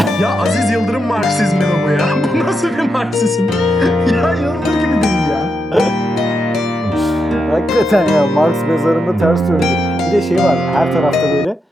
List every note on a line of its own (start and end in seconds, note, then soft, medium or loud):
0.00 2.29 G2 medium
0.00 0.95 G2 medium
0.00 1.16 F3 medium
0.00 0.11 C4 medium
0.00 0.11 D4 medium
0.00 0.11 A4 medium
0.07 0.45 D5 medium
0.41 2.72 A#3 soft
0.46 1.03 F5 medium
1.03 1.22 D#5 medium
1.16 2.35 D3 medium
1.16 2.28 G3 medium
1.23 1.60 F5 medium
1.55 3.86 F4 soft
1.60 1.98 D5 medium
1.99 2.70 C5 medium
2.33 4.57 A#2 medium
2.33 3.24 A#2 medium
2.72 4.58 D4 soft
3.13 3.51 A#4 medium
3.48 4.64 F2 medium
3.48 5.76 F3 medium
3.48 4.31 A#4 medium
3.86 4.65 F4 soft
4.62 5.53 D#2 medium
4.62 6.86 D#3 medium
4.62 5.03 D#5 medium
5.01 7.30 A#3 medium
5.01 5.78 G5 loud
5.77 6.92 A#2 medium
5.77 6.87 G3 medium
5.77 6.17 G5 medium
6.16 6.95 F4 soft
6.16 6.51 D#5 medium
6.55 7.26 D5 medium
6.91 7.82 D#2 medium
6.91 9.16 D#3 medium
7.31 9.59 A#3 medium
7.69 8.07 C5 medium
8.05 9.22 A#2 medium
8.05 9.16 G3 medium
8.05 8.89 C5 medium
8.44 10.73 F4 soft
9.20 11.45 F2 medium
9.20 10.12 F2 medium
9.20 10.34 F3 medium
9.40 9.76 C4 soft
9.59 11.45 A#3 soft
9.59 10.15 F4 soft
9.59 9.99 G5 medium
9.78 10.53 C4 medium
9.96 11.10 A#4 medium
9.96 10.36 F5 medium
10.16 10.72 F4 medium
10.35 11.45 C3 medium
10.35 11.45 F3 medium
10.35 11.13 F5 medium
10.55 10.91 C4 soft
10.73 11.45 F4 medium
10.73 11.30 F4 soft
10.93 11.45 C4 medium
11.12 11.45 A#4 medium
11.12 11.45 D#5 medium
11.31 11.45 F4 medium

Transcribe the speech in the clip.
ya Aziz Yıldırım Marksizmi mi bu ya? bu nasıl bir Marksizm? ya inanılır gibi değil ya. Hakikaten ya Marx mezarında ters döndü. Bir de şey var her tarafta böyle